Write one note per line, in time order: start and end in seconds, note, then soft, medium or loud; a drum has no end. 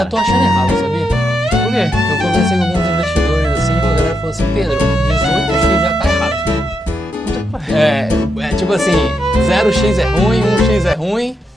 0.00 0.26 E2 medium
0.16 0.72 A#5 loud
0.27 0.67 F#2 medium
0.27 0.49 C#3 medium
0.27 0.49 E3 medium
0.27 0.49 A#3 medium
0.27 0.49 C#4 medium
0.27 0.50 F#4 medium
0.52 0.68 A#3 soft
0.52 0.68 C#4 soft
0.52 0.67 F#4 medium
0.68 1.08 G2 medium
0.68 0.80 C#3 medium
0.68 0.80 E3 medium
0.68 0.80 A#3 medium
0.68 0.80 C#4 medium
0.68 0.81 F#4 medium
0.68 1.14 A#4 medium
1.10 1.31 B2 medium
1.10 1.50 B2 medium
1.10 1.32 F#3 medium
1.10 1.32 A3 medium
1.10 1.32 D4 medium
1.10 1.32 F#4 medium
1.10 1.55 D5 medium
1.51 1.91 A2 medium
1.51 1.63 B2 medium
1.51 1.63 F#3 medium
1.51 1.63 A3 medium
1.51 1.63 D4 medium
1.51 1.63 F#4 medium
1.51 1.93 F#5 medium
1.93 2.32 G2 medium
1.93 2.14 B2 medium
1.93 2.14 F#3 medium
1.93 2.14 A3 medium
1.93 2.15 D4 medium
1.93 2.15 F#4 medium
1.93 2.22 A5 medium
2.18 2.33 A3 soft
2.18 2.33 D4 soft
2.18 2.33 F#4 medium
2.18 2.62 G5 medium
2.34 2.74 F#2 medium
2.34 2.45 B2 medium
2.34 2.45 F#3 medium
2.34 2.45 A3 medium
2.34 2.45 D4 medium
2.34 2.46 F#4 loud
2.61 2.75 F#5 medium
2.74 3.15 E2 medium
2.74 2.96 E3 medium
2.74 2.97 B3 medium
2.74 2.97 D4 medium
2.74 2.97 G#4 medium
2.74 3.04 E5 medium
3.03 3.46 D5 medium
3.16 3.56 C#2 medium
3.16 3.27 E3 medium
3.16 3.27 B3 medium
3.16 3.28 D4 medium
3.16 3.28 G#4 loud
3.44 4.26 E5 medium
3.55 3.98 B1 medium
3.55 3.78 E3 medium
3.55 3.78 B3 medium
3.55 3.78 D4 medium
3.55 3.79 G#4 medium
3.83 3.97 B3 soft
3.83 3.98 D4 soft
3.83 3.97 G#4 medium
3.98 4.38 G#1 medium
3.98 4.09 E3 medium
3.98 4.09 B3 medium
3.98 4.10 D4 medium
3.98 4.10 G#4 loud
4.39 4.79 A1 medium
4.39 4.61 E3 medium
4.39 4.61 G3 medium
4.39 4.61 C#4 medium
4.39 4.61 E4 medium
4.39 4.61 A4 medium
4.67 5.11 C#5 medium
4.79 5.21 B1 medium
4.79 4.92 E3 medium
4.79 4.92 G3 medium
4.79 4.92 C#4 medium
4.79 4.92 E4 medium
4.79 4.92 A4 medium
5.10 5.25 E5 loud
5.20 5.62 C#2 medium
5.20 5.43 E3 medium
5.20 5.43 G3 medium
5.20 5.43 C#4 medium
5.20 5.43 E4 medium
5.20 5.44 A4 medium
5.20 5.49 F#5 loud
5.48 5.61 C#4 soft
5.48 5.61 E4 medium
5.48 5.62 A4 medium
5.48 6.02 E5 loud
5.61 6.03 D2 medium
5.61 5.74 E3 medium
5.61 5.74 G3 medium
5.61 5.74 C#4 medium
5.61 5.74 E4 medium
5.61 5.75 A4 medium
6.03 6.44 E2 medium
6.03 6.25 E3 medium
6.03 6.26 G3 medium
6.03 6.26 C#4 medium
6.03 6.26 E4 medium
6.03 6.26 A4 medium
6.03 6.33 D5 loud
6.31 6.72 E5 medium
6.45 6.70 C#2 medium
6.45 6.58 E3 medium
6.45 6.58 G3 medium
6.45 6.58 C#4 medium
6.45 6.58 E4 medium
6.45 6.58 A4 medium
6.71 muted upright bass stroke soft
6.86 7.27 E2 medium
6.86 7.08 E3 medium
6.86 7.09 B3 medium
6.86 7.09 D4 medium
6.86 7.09 G#4 medium
7.13 7.26 B3 soft
7.13 7.27 D4 soft
7.13 7.27 G#4 soft
7.27 7.53 G#2 medium
7.27 7.39 E3 medium
7.27 7.39 B3 medium
7.27 7.40 D4 medium
7.27 7.40 G#4 medium
7.54 muted upright bass stroke soft
7.69 8.09 A2 medium
7.69 7.91 E3 medium
7.69 7.91 G3 medium
7.69 7.91 C#4 medium
7.69 7.91 E4 medium
7.69 7.91 A4 medium
8.10 8.50 D2 medium
8.10 8.22 E3 medium
8.10 8.22 G3 medium
8.10 8.22 C#4 medium
8.10 8.22 E4 medium
8.10 8.22 A4 medium
8.51 8.92 E2 medium
8.51 8.73 E3 medium
8.51 8.73 G3 medium
8.51 8.73 C#4 medium
8.51 8.74 E4 medium
8.51 8.74 A4 medium
8.77 8.91 C#4 soft
8.77 8.91 E4 soft
8.77 8.92 A4 medium
8.77 8.96 D5 medium
8.92 9.33 C#2 medium
8.92 9.04 E3 medium
8.92 9.04 G3 medium
8.92 9.04 C#4 medium
8.92 9.04 E4 medium
8.92 9.05 A4 medium
8.92 9.19 C#5 medium
9.20 9.37 B4 medium
9.33 9.74 D2 medium
9.33 9.55 D3 medium
9.33 9.56 A3 medium
9.33 9.56 C4 medium
9.33 9.56 F#4 medium
9.33 9.56 A4 medium
9.33 10.02 C5 medium
9.74 10.16 C2 medium
9.74 9.87 D3 medium
9.74 9.87 A3 medium
9.74 9.87 C4 medium
9.74 9.87 F#4 medium
9.74 9.87 A4 medium
10.03 10.20 G4 medium
10.16 10.57 B1 medium
10.16 10.39 D3 medium
10.16 10.39 A3 medium
10.16 10.39 C4 medium
10.16 10.39 F#4 medium
10.16 10.45 F#4 medium
10.16 10.39 A4 medium
10.41 10.56 C4 soft
10.41 10.57 F#4 soft
10.41 10.57 A4 soft
10.41 10.61 A4 medium
10.57 10.93 C2 medium
10.57 10.69 D3 medium
10.57 10.70 A3 medium
10.57 10.70 C4 medium
10.57 10.70 F#4 medium
10.57 10.70 A4 medium
10.57 10.85 C5 medium
10.87 10.93 D5 medium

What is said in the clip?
Já tô achando errado, sabia? Por quê? Eu conversei com alguns investidores assim e a galera falou assim: Pedro, 18x já tá errado. Puta que pariu. É, é tipo assim, 0x é ruim, 1x é ruim,